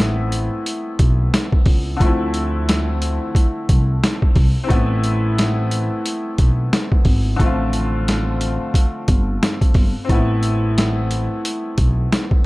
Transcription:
0.00 0.47 A1 loud
0.00 1.95 E3 medium
0.00 1.96 A3 medium
0.00 1.97 B3 medium
0.00 1.94 C4 medium
0.00 1.99 E4 medium
0.00 snare loud
0.32 closed hi-hat medium
0.66 closed hi-hat medium
0.99 1.27 B1 medium
0.99 kick medium
0.99 closed hi-hat medium
1.34 snare loud
1.34 closed hi-hat medium
1.52 kick medium
1.66 1.94 C#2 medium
1.66 kick medium
1.66 open hi-hat medium
1.96 4.64 D3 medium
1.96 4.65 F3 medium
1.96 kick loud
2.00 3.17 D2 loud
2.00 4.66 A3 medium
2.00 4.62 C4 medium
2.00 closed hi-hat medium
2.06 4.69 E4 medium
2.34 closed hi-hat medium
2.69 snare loud
2.69 closed hi-hat medium
3.02 closed hi-hat medium
3.35 kick medium
3.35 closed hi-hat medium
3.69 3.96 C2 medium
3.69 kick medium
3.69 closed hi-hat medium
4.04 snare loud
4.04 closed hi-hat medium
4.22 kick medium
4.36 4.52 C2 medium
4.36 kick medium
4.36 open hi-hat medium
4.64 7.34 E3 medium
4.64 7.32 C4 medium
4.69 5.87 A1 loud
4.69 7.35 A3 medium
4.69 7.36 B3 medium
4.69 kick loud
4.69 closed hi-hat medium
4.73 7.37 E4 medium
5.04 closed hi-hat medium
5.38 snare loud
5.38 closed hi-hat medium
5.71 closed hi-hat medium
6.06 closed hi-hat medium
6.38 6.66 B1 medium
6.38 kick medium
6.38 closed hi-hat medium
6.73 snare loud
6.73 closed hi-hat medium
6.92 kick loud
7.05 7.33 G#1 medium
7.05 kick loud
7.05 open hi-hat medium
7.36 8.56 A1 loud
7.36 10.04 D3 medium
7.36 10.05 F3 medium
7.36 kick loud
7.36 closed hi-hat medium
7.41 10.06 A3 medium
7.41 10.03 C4 medium
7.46 10.08 F4 medium
7.73 closed hi-hat medium
8.08 snare loud
8.08 closed hi-hat medium
8.41 closed hi-hat medium
8.74 kick medium
8.74 closed hi-hat medium
9.08 9.36 G1 medium
9.08 kick medium
9.08 closed hi-hat medium
9.43 snare loud
9.43 closed hi-hat loud
9.61 kick medium
9.61 closed hi-hat medium
9.74 9.91 G1 medium
9.74 kick medium
9.74 open hi-hat soft
10.05 12.46 E3 medium
10.05 12.46 C4 medium
10.09 11.26 A1 loud
10.09 12.46 A3 medium
10.09 12.46 B3 medium
10.09 kick loud
10.09 closed hi-hat medium
10.14 12.46 E4 medium
10.43 closed hi-hat medium
10.78 snare loud
10.78 closed hi-hat medium
11.11 closed hi-hat medium
11.45 closed hi-hat medium
11.78 12.05 B1 medium
11.78 kick medium
11.78 closed hi-hat medium
12.13 snare loud
12.13 closed hi-hat medium
12.31 kick medium

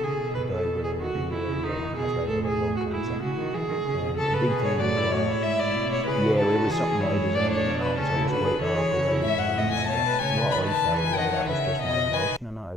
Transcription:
0.03 0.19 C#3 medium
0.03 0.34 G#4 medium
0.20 0.98 B2 medium
0.35 0.41 B4 medium
0.52 0.83 A4 medium
0.84 0.90 G#4 medium
0.99 1.06 D#3 medium
0.99 1.31 F#4 medium
1.15 1.21 C#3 medium
1.31 1.37 B2 medium
1.31 1.65 E4 medium
1.47 1.63 C#3 medium
1.63 1.95 D#3 medium
1.63 1.95 D#4 medium
1.96 2.26 B2 medium
1.96 2.27 G#4 medium
2.27 2.89 A2 medium
2.27 2.43 A4 medium
2.44 2.75 G#4 medium
2.77 2.83 F#4 medium
2.91 3.06 G#2 medium
2.91 3.21 E4 medium
3.06 3.21 B2 medium
3.22 3.37 C#3 medium
3.22 3.56 F#4 medium
3.38 3.53 D#3 medium
3.54 3.60 E3 medium
3.54 4.16 G#4 medium
3.69 3.76 D#3 medium
3.86 4.00 C#3 medium
4.01 4.16 B2 medium
4.17 4.50 C#3 medium
4.17 4.48 A4 medium
4.17 4.35 A4 medium
4.34 4.63 B4 medium
4.49 4.81 B2 medium
4.49 4.82 G#4 medium
4.64 4.80 C#5 medium
4.80 5.11 A2 medium
4.80 4.98 F#4 medium
4.80 5.13 D5 medium
4.97 5.14 E4 medium
5.12 5.45 A2 medium
5.12 5.27 F#4 medium
5.12 5.44 C#5 medium
5.28 6.09 E4 medium
5.43 5.76 G#2 medium
5.43 5.61 E5 medium
5.59 5.91 D5 medium
5.75 6.06 B2 medium
5.92 6.06 C#5 medium
6.06 6.39 C#3 medium
6.06 6.22 G#4 medium
6.06 6.38 B4 medium
6.23 6.38 F#4 medium
6.38 6.71 D3 medium
6.38 6.57 E4 medium
6.38 6.72 A4 medium
6.55 6.73 F#4 medium
6.70 7.00 E3 medium
6.70 7.03 G#4 medium
6.70 7.02 G#4 medium
7.00 7.35 G#2 medium
7.00 7.33 E4 medium
7.00 7.36 C#5 medium
7.33 7.67 A2 medium
7.33 7.99 D4 medium
7.33 7.50 D5 medium
7.50 7.81 C#5 medium
7.65 7.98 B2 medium
7.81 7.97 B4 medium
7.97 8.31 C#3 medium
7.97 8.13 C#4 medium
7.97 8.29 A4 medium
8.13 8.30 E4 medium
8.28 8.59 D3 medium
8.28 8.46 F#4 medium
8.28 8.61 B4 medium
8.44 8.60 G#4 medium
8.60 8.94 E3 medium
8.60 8.76 A4 medium
8.60 9.24 C#5 medium
8.77 8.92 G#4 medium
8.92 9.26 C#3 medium
8.92 8.99 F#4 medium
9.09 9.24 E4 medium
9.23 9.57 G#2 medium
9.23 9.41 E5 medium
9.27 9.59 E5 medium
9.39 9.71 F#5 medium
9.56 9.88 A2 medium
9.56 9.88 D#5 medium
9.71 9.87 G#5 medium
9.88 10.20 B2 medium
9.88 9.95 C#5 medium
9.88 10.20 A5 medium
10.06 10.21 B4 medium
10.19 10.52 C#3 medium
10.19 10.39 C#5 medium
10.19 10.51 G#5 medium
10.38 11.18 B4 medium
10.51 10.84 D#3 medium
10.51 10.58 B5 medium
10.68 10.99 A5 medium
10.86 11.16 E3 medium
11.00 11.17 G#5 medium
11.16 11.50 D#3 medium
11.16 11.24 D#5 medium
11.16 11.48 F#5 medium
11.33 11.48 C#5 medium
11.48 11.80 C#3 medium
11.48 11.55 B4 medium
11.48 11.80 E5 medium
11.66 11.81 C#5 medium
11.81 12.12 B2 medium
11.81 12.15 D#5 medium
11.81 12.13 D#5 medium
12.13 12.37 D#3 medium
12.13 12.37 B4 medium
12.13 12.37 G#5 medium

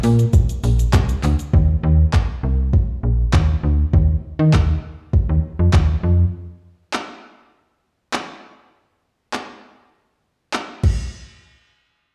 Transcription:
0.03 0.25 A#2 loud
0.03 open hi-hat medium
0.03 shaker medium
0.19 closed hi-hat medium
0.19 shaker medium
0.33 kick loud
0.33 closed hi-hat medium
0.33 shaker medium
0.49 closed hi-hat medium
0.49 shaker medium
0.64 0.85 A#1 medium
0.64 open hi-hat medium
0.64 shaker medium
0.79 closed hi-hat medium
0.79 shaker medium
0.93 1.15 C2 loud
0.93 kick loud
0.93 clap loud
0.93 closed hi-hat medium
0.93 shaker medium
1.09 closed hi-hat medium
1.09 shaker medium
1.23 1.35 D2 loud
1.23 clap medium
1.23 open hi-hat medium
1.23 shaker medium
1.39 closed hi-hat soft
1.39 shaker medium
1.53 1.75 D#2 loud
1.53 kick loud
1.83 2.05 D#2 loud
2.13 kick loud
2.13 clap loud
2.43 2.77 C2 medium
2.73 kick loud
3.03 3.25 A#1 medium
3.33 3.55 D#2 medium
3.33 kick loud
3.33 clap loud
3.63 3.85 D2 medium
3.93 4.15 D#2 loud
3.93 kick loud
4.39 4.55 D#3 medium
4.53 4.75 D#2 medium
4.53 kick loud
4.53 clap medium
5.13 kick loud
5.29 5.40 D#2 medium
5.59 5.70 F2 medium
5.73 5.95 D#2 medium
5.73 kick loud
5.73 clap loud
6.03 6.25 F2 medium
6.93 clap loud
8.13 clap loud
9.33 clap medium
10.53 clap loud
10.83 kick loud
10.83 crash medium

